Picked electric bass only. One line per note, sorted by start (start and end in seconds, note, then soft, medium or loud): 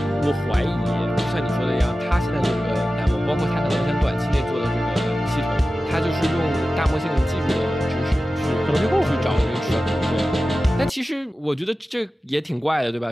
0.00 0.18 G1 medium
0.22 0.50 G1 medium
0.54 0.82 A#1 medium
0.85 1.13 A#1 medium
1.17 1.45 A#1 loud
1.48 1.90 A#1 medium
2.12 2.40 A#1 medium
2.43 2.71 A#1 medium
2.75 3.03 A#1 medium
3.07 3.35 A#1 medium
3.37 3.66 A#1 medium
3.70 3.97 A#1 medium
4.02 4.43 A#1 medium
4.64 4.92 A#1 medium
4.96 5.24 A#1 medium
5.27 5.59 A#1 medium
5.59 5.87 F1 medium
5.91 6.19 F1 medium
6.23 6.50 F1 medium
6.54 6.96 F1 medium
7.17 7.45 F1 medium
7.49 7.76 F1 medium
7.80 8.08 F1 medium
8.12 8.40 F1 medium
8.43 8.71 F1 medium
8.75 9.03 F1 medium
9.06 9.48 F1 medium
9.69 9.97 F1 medium
10.01 10.29 F1 medium
10.33 10.61 F1 medium
10.64 10.90 A#1 medium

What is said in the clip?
我怀疑，就像你说的一样，他现在做这个 demo，包括他可能想短期内做的这个系统，他就是用大模型已经记住的知识去可能就够了去找这个词库，对。但其实我觉得这也挺怪的，对吧？